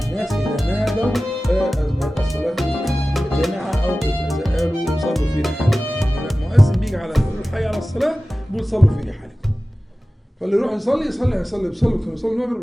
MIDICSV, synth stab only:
0, 0, Header, 1, 2, 480
1, 0, Start_track
1, 0, Tempo, 571429
1, 1454, Time_signature, 4, 2, 24, 8
1, 10414, End_track
2, 0, Start_track
2, 0, Title_t, "Synth stab"
2, 0, Program_c, 0, 62
2, 251, Note_on_c, 0, 63, 77
2, 259, Note_on_c, 0, 68, 88
2, 303, Note_off_c, 0, 63, 0
2, 308, Note_off_c, 0, 68, 0
2, 377, Note_on_c, 0, 56, 73
2, 380, Note_on_c, 0, 58, 67
2, 382, Note_on_c, 0, 60, 68
2, 384, Note_on_c, 0, 63, 65
2, 387, Note_on_c, 0, 68, 80
2, 469, Note_off_c, 0, 56, 0
2, 470, Note_off_c, 0, 58, 0
2, 472, Note_off_c, 0, 60, 0
2, 473, Note_off_c, 0, 63, 0
2, 474, Note_off_c, 0, 68, 0
2, 730, Note_on_c, 0, 63, 80
2, 739, Note_on_c, 0, 68, 85
2, 783, Note_off_c, 0, 63, 0
2, 787, Note_off_c, 0, 68, 0
2, 858, Note_on_c, 0, 56, 72
2, 860, Note_on_c, 0, 58, 71
2, 862, Note_on_c, 0, 60, 67
2, 865, Note_on_c, 0, 63, 70
2, 867, Note_on_c, 0, 68, 83
2, 950, Note_off_c, 0, 56, 0
2, 951, Note_off_c, 0, 58, 0
2, 952, Note_off_c, 0, 60, 0
2, 953, Note_off_c, 0, 63, 0
2, 954, Note_off_c, 0, 68, 0
2, 1209, Note_on_c, 0, 63, 79
2, 1219, Note_on_c, 0, 70, 86
2, 1262, Note_off_c, 0, 63, 0
2, 1267, Note_off_c, 0, 70, 0
2, 1338, Note_on_c, 0, 56, 71
2, 1340, Note_on_c, 0, 58, 66
2, 1342, Note_on_c, 0, 60, 67
2, 1344, Note_on_c, 0, 63, 66
2, 1347, Note_on_c, 0, 67, 77
2, 1430, Note_off_c, 0, 56, 0
2, 1431, Note_off_c, 0, 58, 0
2, 1432, Note_off_c, 0, 60, 0
2, 1433, Note_off_c, 0, 63, 0
2, 1434, Note_off_c, 0, 67, 0
2, 1690, Note_on_c, 0, 65, 81
2, 1699, Note_on_c, 0, 68, 90
2, 1743, Note_off_c, 0, 65, 0
2, 1747, Note_off_c, 0, 68, 0
2, 1817, Note_on_c, 0, 56, 69
2, 1819, Note_on_c, 0, 60, 65
2, 1821, Note_on_c, 0, 61, 63
2, 1824, Note_on_c, 0, 65, 65
2, 1826, Note_on_c, 0, 70, 80
2, 1909, Note_off_c, 0, 56, 0
2, 1910, Note_off_c, 0, 60, 0
2, 1912, Note_off_c, 0, 61, 0
2, 1913, Note_off_c, 0, 65, 0
2, 1914, Note_off_c, 0, 70, 0
2, 2169, Note_on_c, 0, 65, 79
2, 2179, Note_on_c, 0, 68, 88
2, 2222, Note_off_c, 0, 65, 0
2, 2227, Note_off_c, 0, 68, 0
2, 2297, Note_on_c, 0, 56, 75
2, 2299, Note_on_c, 0, 60, 65
2, 2302, Note_on_c, 0, 61, 65
2, 2304, Note_on_c, 0, 65, 66
2, 2306, Note_on_c, 0, 67, 81
2, 2389, Note_off_c, 0, 56, 0
2, 2390, Note_off_c, 0, 60, 0
2, 2391, Note_off_c, 0, 61, 0
2, 2393, Note_off_c, 0, 65, 0
2, 2394, Note_off_c, 0, 67, 0
2, 2650, Note_on_c, 0, 65, 77
2, 2660, Note_on_c, 0, 68, 84
2, 2703, Note_off_c, 0, 65, 0
2, 2708, Note_off_c, 0, 68, 0
2, 2777, Note_on_c, 0, 56, 72
2, 2780, Note_on_c, 0, 60, 67
2, 2782, Note_on_c, 0, 61, 66
2, 2784, Note_on_c, 0, 65, 67
2, 2786, Note_on_c, 0, 68, 80
2, 2870, Note_off_c, 0, 56, 0
2, 2871, Note_off_c, 0, 60, 0
2, 2872, Note_off_c, 0, 61, 0
2, 2873, Note_off_c, 0, 65, 0
2, 2874, Note_off_c, 0, 68, 0
2, 3130, Note_on_c, 0, 65, 83
2, 3139, Note_on_c, 0, 70, 84
2, 3183, Note_off_c, 0, 65, 0
2, 3187, Note_off_c, 0, 70, 0
2, 3256, Note_on_c, 0, 56, 71
2, 3259, Note_on_c, 0, 60, 65
2, 3261, Note_on_c, 0, 61, 66
2, 3263, Note_on_c, 0, 65, 62
2, 3265, Note_on_c, 0, 68, 74
2, 3349, Note_off_c, 0, 56, 0
2, 3350, Note_off_c, 0, 60, 0
2, 3351, Note_off_c, 0, 61, 0
2, 3352, Note_off_c, 0, 65, 0
2, 3353, Note_off_c, 0, 68, 0
2, 3609, Note_on_c, 0, 63, 78
2, 3618, Note_on_c, 0, 67, 83
2, 3662, Note_off_c, 0, 63, 0
2, 3667, Note_off_c, 0, 67, 0
2, 3736, Note_on_c, 0, 55, 72
2, 3738, Note_on_c, 0, 58, 63
2, 3741, Note_on_c, 0, 61, 66
2, 3743, Note_on_c, 0, 63, 64
2, 3745, Note_on_c, 0, 67, 76
2, 3829, Note_off_c, 0, 55, 0
2, 3830, Note_off_c, 0, 58, 0
2, 3831, Note_off_c, 0, 61, 0
2, 3832, Note_off_c, 0, 63, 0
2, 3833, Note_off_c, 0, 67, 0
2, 4089, Note_on_c, 0, 63, 79
2, 4098, Note_on_c, 0, 70, 87
2, 4142, Note_off_c, 0, 63, 0
2, 4147, Note_off_c, 0, 70, 0
2, 4217, Note_on_c, 0, 55, 74
2, 4219, Note_on_c, 0, 58, 69
2, 4222, Note_on_c, 0, 61, 66
2, 4224, Note_on_c, 0, 63, 69
2, 4226, Note_on_c, 0, 67, 81
2, 4309, Note_off_c, 0, 55, 0
2, 4310, Note_off_c, 0, 58, 0
2, 4312, Note_off_c, 0, 61, 0
2, 4313, Note_off_c, 0, 63, 0
2, 4314, Note_off_c, 0, 67, 0
2, 4570, Note_on_c, 0, 63, 81
2, 4579, Note_on_c, 0, 65, 86
2, 4623, Note_off_c, 0, 63, 0
2, 4627, Note_off_c, 0, 65, 0
2, 4696, Note_on_c, 0, 55, 76
2, 4699, Note_on_c, 0, 58, 70
2, 4701, Note_on_c, 0, 61, 69
2, 4703, Note_on_c, 0, 63, 70
2, 4706, Note_on_c, 0, 65, 86
2, 4789, Note_off_c, 0, 55, 0
2, 4790, Note_off_c, 0, 58, 0
2, 4791, Note_off_c, 0, 61, 0
2, 4792, Note_off_c, 0, 63, 0
2, 4794, Note_off_c, 0, 65, 0
2, 5050, Note_on_c, 0, 63, 78
2, 5059, Note_on_c, 0, 67, 88
2, 5103, Note_off_c, 0, 63, 0
2, 5107, Note_off_c, 0, 67, 0
2, 5176, Note_on_c, 0, 55, 69
2, 5179, Note_on_c, 0, 58, 62
2, 5181, Note_on_c, 0, 61, 63
2, 5183, Note_on_c, 0, 63, 65
2, 5186, Note_on_c, 0, 67, 75
2, 5269, Note_off_c, 0, 55, 0
2, 5270, Note_off_c, 0, 58, 0
2, 5271, Note_off_c, 0, 61, 0
2, 5272, Note_off_c, 0, 63, 0
2, 5274, Note_off_c, 0, 67, 0
2, 5529, Note_on_c, 0, 56, 89
2, 5532, Note_on_c, 0, 60, 81
2, 5535, Note_on_c, 0, 63, 86
2, 5538, Note_on_c, 0, 65, 99
2, 5633, Note_off_c, 0, 56, 0
2, 5635, Note_off_c, 0, 60, 0
2, 5636, Note_off_c, 0, 63, 0
2, 5638, Note_off_c, 0, 65, 0
2, 6009, Note_on_c, 0, 56, 92
2, 6012, Note_on_c, 0, 60, 84
2, 6015, Note_on_c, 0, 63, 86
2, 6018, Note_on_c, 0, 67, 103
2, 6113, Note_off_c, 0, 56, 0
2, 6115, Note_off_c, 0, 60, 0
2, 6116, Note_off_c, 0, 63, 0
2, 6118, Note_off_c, 0, 67, 0
2, 6489, Note_on_c, 0, 56, 92
2, 6492, Note_on_c, 0, 60, 84
2, 6495, Note_on_c, 0, 63, 82
2, 6498, Note_on_c, 0, 65, 102
2, 6593, Note_off_c, 0, 56, 0
2, 6595, Note_off_c, 0, 60, 0
2, 6596, Note_off_c, 0, 63, 0
2, 6598, Note_off_c, 0, 65, 0
2, 6969, Note_on_c, 0, 56, 90
2, 6972, Note_on_c, 0, 60, 85
2, 6975, Note_on_c, 0, 63, 84
2, 6979, Note_on_c, 0, 67, 106
2, 7073, Note_off_c, 0, 56, 0
2, 7075, Note_off_c, 0, 60, 0
2, 7076, Note_off_c, 0, 63, 0
2, 7078, Note_off_c, 0, 67, 0
2, 7449, Note_on_c, 0, 58, 90
2, 7452, Note_on_c, 0, 60, 82
2, 7456, Note_on_c, 0, 63, 81
2, 7459, Note_on_c, 0, 68, 101
2, 7553, Note_off_c, 0, 58, 0
2, 7555, Note_off_c, 0, 60, 0
2, 7557, Note_off_c, 0, 63, 0
2, 7558, Note_off_c, 0, 68, 0
2, 7929, Note_on_c, 0, 58, 89
2, 7932, Note_on_c, 0, 60, 82
2, 7935, Note_on_c, 0, 63, 83
2, 7939, Note_on_c, 0, 67, 98
2, 8033, Note_off_c, 0, 58, 0
2, 8035, Note_off_c, 0, 60, 0
2, 8036, Note_off_c, 0, 63, 0
2, 8038, Note_off_c, 0, 67, 0
2, 8410, Note_on_c, 0, 58, 89
2, 8413, Note_on_c, 0, 60, 85
2, 8416, Note_on_c, 0, 63, 84
2, 8419, Note_on_c, 0, 68, 100
2, 8513, Note_off_c, 0, 58, 0
2, 8515, Note_off_c, 0, 60, 0
2, 8517, Note_off_c, 0, 63, 0
2, 8518, Note_off_c, 0, 68, 0
2, 8889, Note_on_c, 0, 58, 92
2, 8892, Note_on_c, 0, 60, 84
2, 8896, Note_on_c, 0, 63, 85
2, 8899, Note_on_c, 0, 68, 100
2, 8993, Note_off_c, 0, 58, 0
2, 8995, Note_off_c, 0, 60, 0
2, 8996, Note_off_c, 0, 63, 0
2, 8998, Note_off_c, 0, 68, 0
2, 10414, End_track
0, 0, End_of_file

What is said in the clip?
الناس إذا نادوا الصلاة جامعة أو إذا قالوا صلوا في رحالكم. المؤذن بيجي على ما يقول حي على الصلاة بيقول صلوا في رحالكم. فاللي يروح يصلي يصلي هيصلي بيصلوا كانوا يصلوا المغرب